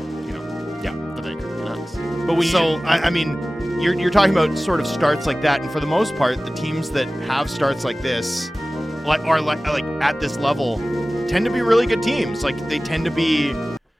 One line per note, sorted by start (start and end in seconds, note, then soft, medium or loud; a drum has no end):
0.00 0.22 D#2 medium
0.00 1.93 G3 medium
0.00 1.93 A#3 medium
0.00 0.88 D#4 medium
0.00 1.91 G4 medium
0.00 1.91 A#4 medium
0.12 0.18 A#3 soft
0.12 0.18 D#4 soft
0.12 0.18 G4 soft
0.12 0.21 D5 medium
0.30 0.76 A#1 medium
0.30 0.65 D#5 medium
0.30 concert bass drum medium
0.30 snare medium
0.49 0.55 A#3 soft
0.49 0.56 D#4 soft
0.49 0.56 G4 soft
0.66 0.73 A#3 soft
0.66 0.73 D#4 soft
0.66 0.73 G4 soft
0.66 0.86 F5 medium
0.85 1.31 D#2 medium
0.85 1.41 G4 medium
0.85 1.22 D#5 medium
0.85 concert bass drum medium
0.85 snare medium
1.03 1.10 A#3 medium
1.03 1.10 D#4 soft
1.03 1.10 G4 soft
1.21 1.28 A#3 soft
1.21 1.27 D#4 soft
1.21 1.28 G4 soft
1.21 1.77 C5 medium
1.21 snare soft
1.39 1.81 A#1 medium
1.39 1.49 F4 medium
1.39 concert bass drum medium
1.39 snare medium
1.58 1.65 A#3 medium
1.58 1.65 D#4 medium
1.58 1.75 D#4 medium
1.58 1.65 G4 medium
1.75 1.83 A#3 soft
1.75 1.83 D#4 soft
1.75 1.84 G4 medium
1.75 1.83 G4 medium
1.75 1.95 A#4 medium
1.94 2.41 D2 medium
1.94 4.15 F3 medium
1.94 4.11 A#3 medium
1.94 2.46 F4 medium
1.94 4.12 F4 medium
1.94 2.12 G#4 medium
1.94 4.12 A#4 medium
1.94 concert bass drum medium
1.94 snare medium
2.13 2.20 A#3 medium
2.13 2.20 F4 medium
2.13 2.30 A#4 medium
2.31 2.39 A#3 soft
2.31 2.38 F4 soft
2.31 2.40 G#4 medium
2.49 2.96 D2 medium
2.49 3.59 D4 medium
2.49 2.59 G4 medium
2.49 concert bass drum medium
2.49 snare medium
2.68 2.75 A#3 medium
2.68 2.76 F4 medium
2.68 2.75 F4 medium
2.86 2.93 A#3 medium
2.86 2.93 F4 medium
2.86 3.04 G#4 medium
3.04 3.51 D2 medium
3.04 3.41 A#4 medium
3.04 concert bass drum medium
3.04 snare medium
3.22 3.30 A#3 medium
3.22 3.29 F4 medium
3.40 3.47 A#3 medium
3.40 3.47 F4 medium
3.40 3.60 G#4 medium
3.40 snare soft
3.58 4.06 D2 medium
3.58 4.14 F4 medium
3.58 3.94 A#4 medium
3.58 concert bass drum medium
3.58 snare medium
3.77 3.84 A#3 medium
3.77 3.84 F4 medium
3.96 4.03 A#3 medium
3.96 4.03 F4 medium
3.96 4.15 G#4 medium
4.15 4.61 D#2 medium
4.15 4.67 G3 medium
4.15 4.67 A#3 medium
4.15 4.66 D#4 medium
4.15 6.31 G4 medium
4.15 5.21 A#4 medium
4.15 4.32 A#4 medium
4.15 concert bass drum medium
4.15 snare medium
4.15 crash soft
4.33 4.39 G3 medium
4.33 4.40 A#3 medium
4.33 4.40 D#4 medium
4.33 4.51 C5 medium
4.51 4.58 G3 medium
4.51 4.58 A#3 medium
4.51 4.58 D#4 medium
4.51 4.61 D5 medium
4.70 5.16 A#1 medium
4.70 5.22 G3 medium
4.70 5.22 A#3 medium
4.70 6.03 C4 medium
4.70 5.05 D#5 medium
4.70 concert bass drum medium
4.70 snare medium
4.89 4.96 G3 medium
4.89 4.96 A#3 medium
4.89 4.96 D#4 medium
5.06 5.13 G3 medium
5.06 5.13 A#3 medium
5.06 5.13 D#4 medium
5.06 5.25 F5 medium
5.25 5.71 C2 medium
5.25 5.77 G3 medium
5.25 5.81 C4 medium
5.25 6.35 C5 medium
5.25 5.61 D#5 medium
5.25 concert bass drum medium
5.25 snare medium
5.43 5.50 G3 medium
5.43 5.50 C4 medium
5.43 5.50 D#4 medium
5.61 5.68 G3 soft
5.61 5.68 C4 soft
5.61 5.68 D#4 medium
5.61 5.71 D5 medium
5.61 snare soft
5.80 6.26 G1 medium
5.80 6.33 G3 medium
5.80 6.33 C4 soft
5.80 6.15 C5 medium
5.80 concert bass drum medium
5.80 snare medium
5.97 6.04 G3 soft
5.97 6.05 C4 medium
5.97 6.05 D#4 medium
6.17 6.24 G3 medium
6.17 6.24 C4 soft
6.17 6.24 D#4 soft
6.17 6.26 G4 medium
6.35 6.81 A#1 medium
6.35 7.42 G3 medium
6.35 8.25 A#3 soft
6.35 7.46 D#4 medium
6.35 6.84 G4 medium
6.35 7.97 A#4 medium
6.35 6.84 D#5 medium
6.35 concert bass drum medium
6.35 snare medium
6.53 6.60 G3 soft
6.53 6.60 A#3 soft
6.53 6.60 D#4 soft
6.72 6.78 G3 soft
6.72 6.79 A#3 soft
6.72 6.79 D#4 soft
6.90 7.36 A#1 medium
6.90 7.08 F4 medium
6.90 concert bass drum medium
6.90 snare medium
7.08 7.15 G3 soft
7.08 7.15 A#3 soft
7.08 7.16 D#4 soft
7.08 7.27 G4 medium
7.25 7.34 G3 soft
7.25 7.34 A#3 soft
7.25 7.34 D#4 soft
7.25 7.43 G#4 medium
7.45 7.92 A#1 medium
7.45 8.34 F3 soft
7.45 8.34 D4 soft
7.45 7.82 A#4 medium
7.45 concert bass drum medium
7.45 snare medium
7.63 7.70 F3 soft
7.63 7.70 A#3 soft
7.63 7.70 D4 soft
7.81 7.88 F3 soft
7.81 7.88 A#3 soft
7.81 7.88 D4 soft
7.81 8.01 C5 medium
8.00 8.46 F2 medium
8.00 8.35 A#4 medium
8.00 concert bass drum medium
8.00 snare medium
8.18 8.25 F3 soft
8.18 8.25 A#3 soft
8.18 8.25 D4 soft
8.37 8.44 F3 soft
8.37 8.44 A#3 soft
8.37 8.44 D4 soft
8.37 8.54 G4 medium
8.37 8.55 G#4 medium
8.55 9.02 D#2 medium
8.55 10.73 G3 medium
8.55 10.73 A#3 medium
8.55 10.60 G4 medium
8.55 10.60 A#4 medium
8.55 8.73 A#4 medium
8.55 concert bass drum medium
8.55 snare medium
8.55 crash soft
8.73 8.80 G3 soft
8.73 8.80 A#3 soft
8.73 8.80 D#4 medium
8.73 8.92 C5 medium
8.92 9.00 G3 soft
8.92 8.99 A#3 soft
8.92 8.99 D#4 soft
8.92 9.12 D5 medium
9.10 9.57 A#1 medium
9.10 9.67 C4 medium
9.10 9.45 D#5 medium
9.10 concert bass drum medium
9.10 snare medium
9.28 9.36 G3 soft
9.28 9.35 A#3 soft
9.28 9.36 D#4 medium
9.47 9.54 G3 soft
9.47 9.54 A#3 soft
9.47 9.54 D#4 medium
9.47 9.56 F5 medium
9.66 10.12 D#2 medium
9.66 10.19 A#3 soft
9.66 10.01 D#5 medium
9.66 concert bass drum medium
9.66 snare medium
9.84 9.91 G3 medium
9.84 9.90 A#3 soft
9.84 9.90 D#4 medium
10.01 10.08 G3 soft
10.01 10.08 A#3 medium
10.01 10.08 D#4 medium
10.01 10.55 C5 medium
10.01 snare soft
10.20 10.67 A#1 medium
10.20 10.28 D#4 medium
10.20 concert bass drum medium
10.20 snare medium
10.39 10.46 G3 soft
10.39 10.46 A#3 soft
10.39 10.58 D4 medium
10.39 10.46 D#4 medium
10.56 10.63 G3 soft
10.56 10.63 A#3 medium
10.56 10.64 D#4 medium
10.56 10.75 D#4 medium
10.56 10.77 A#4 medium
10.75 11.23 D2 medium
10.75 12.98 F3 medium
10.75 12.94 A#3 medium
10.75 12.93 F4 medium
10.75 12.94 F4 medium
10.75 10.85 G#4 medium
10.75 12.94 A#4 medium
10.75 concert bass drum medium
10.75 snare medium
10.93 11.00 F3 medium
10.93 11.00 A#3 medium
10.93 11.01 F4 soft
10.93 11.03 A#4 medium
11.12 11.19 F3 medium
11.12 11.19 A#3 medium
11.12 11.19 F4 soft
11.12 11.21 G#4 medium
11.31 11.78 D2 medium
11.31 11.49 G4 medium
11.31 concert bass drum medium
11.31 snare medium
11.48 11.56 F3 medium
11.48 11.55 A#3 medium
11.48 11.56 F4 medium
11.48 11.69 F4 medium
11.67 11.74 F3 medium
11.67 11.74 A#3 medium
11.67 11.74 F4 medium
11.67 11.88 G#4 medium
11.86 12.33 D2 medium
11.86 12.21 A#4 medium
11.86 concert bass drum medium
11.86 snare medium
12.03 12.10 F3 medium
12.03 12.10 A#3 medium
12.03 12.10 F4 medium
12.21 12.29 F3 medium
12.21 12.29 A#3 medium
12.21 12.29 F4 medium
12.21 12.41 G#4 medium
12.21 snare medium
12.42 12.88 D2 medium
12.42 12.77 A#4 medium
12.42 concert bass drum medium
12.42 snare medium
12.59 12.66 F3 medium
12.59 12.66 A#3 medium
12.59 12.66 F4 medium
12.77 12.85 F3 medium
12.77 12.85 A#3 medium
12.77 12.84 F4 medium
12.77 12.96 G#4 medium
12.96 13.43 D#2 medium
12.96 13.77 G3 medium
12.96 13.77 A#3 medium
12.96 13.49 D#4 medium
12.96 13.77 G4 medium
12.96 13.16 A#4 medium
12.96 13.77 A#4 medium
12.96 concert bass drum medium
12.96 snare medium
12.96 crash soft
13.14 13.22 G3 medium
13.14 13.22 A#3 medium
13.14 13.22 D#4 medium
13.14 13.32 C5 medium
13.34 13.41 G3 medium
13.34 13.41 A#3 medium
13.34 13.41 D#4 medium
13.34 13.51 D5 medium
13.52 13.77 A#1 medium
13.52 13.77 A#3 medium
13.52 13.77 D#5 medium
13.52 concert bass drum medium
13.52 snare medium
13.71 13.77 G3 medium
13.71 13.77 A#3 medium
13.71 13.77 D#4 medium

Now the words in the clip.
you know, Yeah. the Vancouver Canucks. But when you so I, I mean, you're you're talking about sort of starts like that, and for the most part, the teams that have starts like this, like are like like at this level, tend to be really good teams. Like they tend to be,